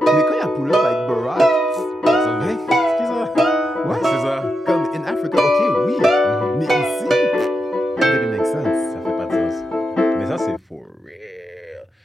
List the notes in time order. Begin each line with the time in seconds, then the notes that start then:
0.01 D#4 F#4 A4 B4
0.06 B4 D#5
0.42 D#4 F#4 A4
0.69 F#4 A4 B4
0.73 B4 E5
1.08 F#4 A4
1.20 D#5
1.35 D#4 F#4 A4 B4
1.40 B4 E5
1.51 D#5
1.76 D#4 F#4 A4
2.03 D#4 F#4 A4 B4 D#5 F#5
2.42 D#4 F#4 A4
2.67 E4 G#4 B4 E5
2.72 B4
3.09 E4 B4
3.35 D#4 E4 G#4 B4 D#5 F#5
3.75 D#4 E4 B4
3.99 E4 F#4 A#4 C#5
4.04 C#5 E5
4.41 E4 F#4 C#5
4.67 E4 F#4 A#4 C#5
5.07 E4 F#4 C#5
5.32 D4 F#4 A4 B4
5.37 B4 D5
5.74 D4 F#4 B4
5.99 D4 F#4 A4 B4
6.04 D5 F#5
6.41 D4 F#4 B4
6.66 D4 F#4 A4 B4
6.70 E5
7.07 D4 F#4 B4 D5
7.33 D4 F#4 A4 B4
7.73 D4 F#4 B4
7.97 C4 E4 G4 A4
8.01 A4 C5
8.38 C4 E4 A4
8.64 C4 E4 G4 A4
9.05 C4 E4 A4
9.30 C4 E4 G4 A4
9.71 C4 E4 A4
9.96 C4 E4 G4 A4
10.38 C4 E4 A4